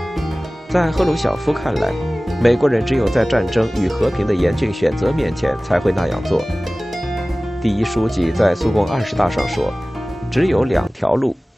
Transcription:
Already playing: F3 F4 G4 G#4
0.16 D#2 D#3 G4, djembe bass
0.30 D#4, djembe slap, djembe tone
0.43 D#4
0.69 A#1 D#3
0.82 A#4, djembe slap
0.96 G4, djembe tone, djembe bass
1.08 D#4, djembe slap
1.21 G4
1.36 djembe slap
1.47 D#4 F4
1.62 djembe tone, djembe bass
1.75 A#1 A#4
1.88 D#3, djembe slap
2.01 D#2 F4
2.18 G#4
2.27 F2 F3 G#4, djembe bass
2.41 F4, djembe slap, djembe tone
2.54 F4
2.80 C2 F3
2.94 C5, djembe slap
3.06 C5, djembe tone, djembe bass
3.21 F4 A#4, djembe slap
3.33 G#4
3.47 G#4, djembe slap
3.59 F4
3.74 F4 G#4, djembe tone, djembe bass
3.85 C2
3.90 A#4
3.99 F3 C5, djembe slap
4.12 A#1 G4
4.38 D#2 D#3, djembe slap, djembe bass
4.53 D#4, djembe slap, djembe tone
4.66 D#4
4.79 djembe slap
4.91 A#1 D#3
5.05 A#4, djembe slap
5.18 djembe tone, djembe bass
5.31 D#4
5.43 G4
5.59 djembe slap
5.70 D#4 F4
5.85 D#4, djembe slap, djembe tone, djembe bass
5.97 A#1 D5, djembe slap
6.11 D#3 D#5, djembe slap
6.23 D#2 F4 D#5
6.39 D5
6.48 F2 F3, djembe bass
6.63 F4 C5, djembe slap, djembe tone
6.77 F4 G#4
6.93 F5
7.03 C2 F3
7.17 C5, djembe slap
7.29 djembe tone, djembe bass
7.43 F4
7.69 djembe slap
7.82 F4 G4
7.95 F4, djembe tone, djembe bass
8.08 C2 D#5
8.22 F3 D5, djembe slap
8.34 F2 G4 C5
8.61 D#2 D#3 A#4, djembe bass
8.75 D#4, djembe slap
8.87 D#4 D5
9.00 D#5
9.15 A#1 D#3
9.28 A#4, djembe slap
9.38 F5, djembe tone, djembe bass
9.53 D#4 G5, djembe slap
9.69 G4
9.82 djembe slap
9.95 D#4 F4
10.08 D#4, djembe tone, djembe bass
10.22 A#1
10.35 D#3, djembe slap
10.47 D#2 F4
10.74 F2 F3, djembe bass

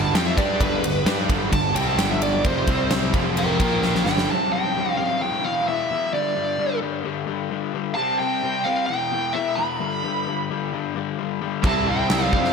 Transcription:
Already playing: G1 G2 D3 G3
0.02 A5
0.14 F2 F3 C4 F4 G5, snare, ride
0.26 E5
0.37 G2 G3 D4 G4 D5, kick, ride
0.60 G1 G2 D3 G3 B4, kick, ride
0.83 G1 G2 D3, ride
1.06 G2 G3 D4 G4, snare, ride
1.29 G1 G2 D3 G3, kick, ride
1.52 G1 G2 D3 A5, kick, ride
1.75 C2 C3 G3 C4 G5, ride
1.87 A5
1.98 G1 G2 D3 G3 G5, snare, ride
2.11 E5
2.22 D5, ride
2.44 F1 F2 C3 F3 C5, kick, ride
2.67 C2 C3 G3 C4, kick, ride
2.91 snare, ride
3.13 F1 F2 C3 F3, kick, ride
3.37 A#4 G5, ride
3.60 A#1 A#2 F3 A#3 A#4 G5, kick, ride
3.82 A#4 G5, snare
3.95 snare
4.05 G1 G2 D3 G3 G5, snare
4.18 snare
4.30 C3 G3 C4 A5
4.53 C3 G3 C4 G5
4.75 C3 G3 C4
4.97 C3 G3 C4 F5
5.21 E2 B2 E3 G5
5.44 E2 B2 E3 F5
5.68 E2 B2 E3 E5
5.91 E2 B2 E3
6.13 G2 D3 G3 D5
6.36 G2 D3 G3
6.58 G2 D3 G3
6.82 G2 D3 G3
7.05 G2 D3 G3
7.27 G2 D3 G3
7.50 G2 D3 G3
7.74 G2 D3 G3
7.95 C3 G3 C4 A5
8.19 C3 G3 C4 G5
8.43 C3 G3 C4
8.64 C3 G3 C4 F5
8.86 E2 B2 E3 G5
9.12 E2 B2 E3
9.33 E2 B2 E3 E5
9.55 E2 B2 E3 B5
9.80 G2 D3 G3
10.04 G2 D3 G3
10.27 G2 D3 G3
10.50 G2 D3 G3
10.73 G2 D3 G3
10.95 G2 D3 G3
11.18 G2 D3 G3
11.41 G2 D3 G3
11.63 C2 C3 G3 C4 E4 A5, kick, crash
11.86 C2 C3 G3 C4 E4
11.90 G5
12.10 C2 C3 G3 C4, snare, crash
12.32 F2 C3 G3 C4 D4 F5, kick
12.44 snare

